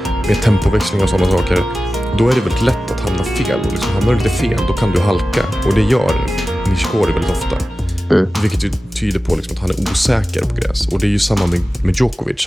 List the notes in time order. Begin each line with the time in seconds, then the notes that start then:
Already playing: F2 C3 F3 A#3 C4 F4
0.05 F1 F2 A#4, kick, closed hi-hat
0.24 G#4, open hi-hat
0.34 snare
0.43 F2 A#3 A#4, closed hi-hat
0.53 F1
0.62 C2, kick, closed hi-hat
0.81 F2 C5, snare, clap, closed hi-hat
0.99 F1 C3 A#4, kick, closed hi-hat
1.18 F1 A#3 G#4, kick, closed hi-hat
1.25 closed hi-hat
1.31 closed hi-hat
1.37 F1 C4 A#4, kick, closed hi-hat
1.56 A#1 A#2 C#3 G#3 A#4, kick, closed hi-hat
1.75 G#4, closed hi-hat
1.94 G#3 A#4, closed hi-hat
2.13 A#1, kick
2.31 A#2 C5, snare, clap, closed hi-hat
2.50 G#1 C#3 A#4, kick, closed hi-hat
2.60 closed hi-hat
2.69 A#1 G#3, kick, closed hi-hat
2.88 A#3, closed hi-hat
3.07 A#1 A#2 G#4, kick, closed hi-hat
3.26 F#4, open hi-hat
3.36 snare
3.45 G#3 G#4, closed hi-hat
3.64 A#1, kick, closed hi-hat
3.70 closed hi-hat
3.76 closed hi-hat
3.83 A#2 A#4, snare, clap, closed hi-hat
4.01 F2 C#3 G#4, kick, closed hi-hat
4.20 F2 G#3 F#4, kick, closed hi-hat
4.27 closed hi-hat
4.33 closed hi-hat
4.39 A#2 A#3 F4, kick, closed hi-hat
4.58 F1 F2 C3 F3 A#3 F4 C5, kick, closed hi-hat
4.77 A#4, closed hi-hat
4.96 F2 A#3 C5, closed hi-hat
5.15 F1, kick
5.33 F2 C#5, snare, clap, closed hi-hat
5.43 G#2
5.52 F1 C3 C5, kick, closed hi-hat
5.62 closed hi-hat
5.71 F1 A#3, kick, closed hi-hat
5.90 C4, closed hi-hat
6.09 F1 F2 A#4, kick, closed hi-hat
6.28 G#4, open hi-hat
6.38 snare
6.47 F2 A#3 A#4, closed hi-hat
6.57 F1
6.65 C2, kick, closed hi-hat
6.84 F2 C5, snare, clap, closed hi-hat
7.03 F1 C3 A#4, kick, closed hi-hat
7.22 F1 A#3 G#4, kick, closed hi-hat
7.28 closed hi-hat
7.35 closed hi-hat
7.41 F1 C4 A#4, kick, closed hi-hat
7.60 A#1, kick, closed hi-hat
7.79 F2, kick, closed hi-hat
7.89 closed hi-hat
7.98 closed hi-hat
8.35 snare, clap, closed hi-hat
8.40 closed hi-hat
8.45 closed hi-hat
8.50 closed hi-hat
8.54 G#1, kick, closed hi-hat
8.73 A#1, kick, closed hi-hat
8.92 closed hi-hat
9.11 closed hi-hat
9.30 A#1, kick, open hi-hat
9.49 closed hi-hat
9.67 closed hi-hat
9.72 closed hi-hat
9.77 closed hi-hat
9.82 closed hi-hat
9.86 snare, clap, closed hi-hat
10.05 F2, kick, closed hi-hat
10.24 closed hi-hat
10.29 closed hi-hat
10.34 closed hi-hat
10.38 closed hi-hat
10.43 A#2, kick, closed hi-hat
10.62 F1, kick, closed hi-hat
10.81 G#1, kick, closed hi-hat
10.91 closed hi-hat
11.00 closed hi-hat
11.37 snare, clap, closed hi-hat
11.42 closed hi-hat
11.47 closed hi-hat
11.52 closed hi-hat
11.56 F1, kick, closed hi-hat
11.75 F1, kick, closed hi-hat
11.94 closed hi-hat
12.13 closed hi-hat